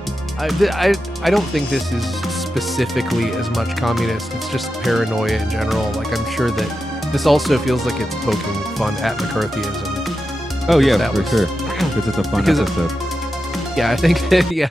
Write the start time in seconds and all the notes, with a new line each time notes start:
Already playing: C#3 F3 G#3 A#3 F4
0.07 C#2, closed hi-hat
0.18 closed hi-hat
0.29 closed hi-hat
0.39 closed hi-hat
0.50 snare, closed hi-hat
0.61 closed hi-hat
0.72 closed hi-hat
0.83 closed hi-hat
0.94 closed hi-hat, reverse cymbal
1.05 closed hi-hat
1.16 closed hi-hat
1.26 closed hi-hat
1.37 snare, closed hi-hat
1.48 closed hi-hat
1.59 closed hi-hat
1.70 closed hi-hat
1.81 F2 D#3 C4 D#4 F4 D#5, closed hi-hat
1.92 C4, closed hi-hat
2.02 C4, closed hi-hat
2.13 D#4 C5, closed hi-hat
2.24 C4, snare, closed hi-hat
2.35 C4, closed hi-hat
2.46 D#4, closed hi-hat
2.57 C4 A#4, closed hi-hat
2.68 C4, closed hi-hat
2.79 D#4, closed hi-hat
2.89 C4 A#4, closed hi-hat
3.00 C4, closed hi-hat
3.11 D#4, snare, closed hi-hat
3.22 C4 D#5, closed hi-hat
3.33 C4, closed hi-hat
3.44 D#4
3.55 F2 C4 F5, closed hi-hat
3.66 C4, closed hi-hat
3.76 D#4, closed hi-hat
3.87 C4 C5, closed hi-hat
3.98 C4, snare, closed hi-hat
4.09 D#4, closed hi-hat
4.20 C4, closed hi-hat
4.31 C4 C5, closed hi-hat
4.42 D#4, closed hi-hat
4.52 C4, closed hi-hat
4.63 C4 C5, closed hi-hat
4.74 D#4, closed hi-hat
4.85 C4, snare, closed hi-hat
4.96 C4 F5, closed hi-hat
5.07 D#4, closed hi-hat
5.18 C4, closed hi-hat
5.29 D#2 G3 A#3 C#4 G4 G5, closed hi-hat
5.39 D#4, closed hi-hat
5.50 C#4, closed hi-hat
5.61 C#4 D#5, closed hi-hat
5.72 D#4, snare, closed hi-hat
5.83 C#4, closed hi-hat
5.94 C#4, closed hi-hat
6.05 D#4 C#5, closed hi-hat
6.16 C#4, closed hi-hat
6.26 C#4, closed hi-hat
6.37 D#4 C#5, closed hi-hat
6.48 C#4, closed hi-hat
6.59 C#4, snare, closed hi-hat
6.70 D#4 G5, closed hi-hat
6.81 C#4, closed hi-hat
6.92 C#4
7.02 D#2 D#4 D#5, closed hi-hat
7.13 C#4, closed hi-hat
7.24 C#4, closed hi-hat
7.35 D#4 C5, closed hi-hat
7.46 C#4, snare, closed hi-hat
7.57 C#4, closed hi-hat
7.68 D#4, closed hi-hat
7.79 C#4 A#4, closed hi-hat
7.89 C#4, closed hi-hat
8.00 D#4, closed hi-hat
8.11 D#3 C5, closed hi-hat
8.22 C#4, closed hi-hat
8.33 G3, snare, closed hi-hat
8.44 D#4 C#5, closed hi-hat
8.55 D#3, closed hi-hat
8.66 A#3, closed hi-hat
8.76 C#2 C3 C#3 F3 G#3 F4 G#5, closed hi-hat
8.87 C#4, closed hi-hat
8.98 C#4, closed hi-hat
9.09 F4 F5, closed hi-hat
9.20 C#4, snare, closed hi-hat
9.31 C#4, closed hi-hat
9.42 F4, closed hi-hat
9.52 C#4 D#5, closed hi-hat
9.63 C#4, closed hi-hat
9.74 F4, closed hi-hat
9.85 C#4 D#5, closed hi-hat
9.96 C#4, closed hi-hat
10.07 F4, snare, closed hi-hat
10.18 C#4 G#5, closed hi-hat
10.29 C#4, closed hi-hat
10.39 F4
10.50 C#2 C#4 F5, closed hi-hat
10.61 C#4, closed hi-hat
10.72 F4, closed hi-hat
10.83 C#4 C#5, closed hi-hat
10.94 C#4, snare, closed hi-hat
11.05 F4, closed hi-hat
11.16 C#4, closed hi-hat
11.27 C#4 C5, closed hi-hat
11.37 F4, closed hi-hat
11.48 C#4, closed hi-hat
11.59 C#4 C5, closed hi-hat
11.70 F4, closed hi-hat
11.81 C#4, snare, closed hi-hat
11.92 C#4 F5, closed hi-hat
12.02 F4, closed hi-hat
12.13 C#4, closed hi-hat
12.24 C#2 A#3 C#4 F5, closed hi-hat
12.35 F4, closed hi-hat
12.46 C#4, closed hi-hat
12.57 C#4 C#5, closed hi-hat
12.68 F4, snare, closed hi-hat
12.79 C#4, closed hi-hat
12.89 C#4, closed hi-hat
13.00 F4 C5, closed hi-hat
13.11 C#4, closed hi-hat
13.22 C#4, closed hi-hat
13.33 F4 C5, closed hi-hat
13.44 C#4, closed hi-hat
13.55 C#4, snare, closed hi-hat
13.66 F4 F5, closed hi-hat
13.76 C#4, closed hi-hat
13.87 C#4
13.98 C#2 F4 C#5, closed hi-hat
14.09 C#4, closed hi-hat
14.20 C#4, closed hi-hat
14.31 F4 A#4, closed hi-hat
14.42 C#4, snare, closed hi-hat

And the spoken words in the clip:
I, I I don't think this is specifically as much communist. It's just paranoia in general. Like I'm sure that this also feels like it's poking fun at McCarthyism. Oh yeah, that for was- sure, because it's a fun because- episode. Yeah, I think yeah,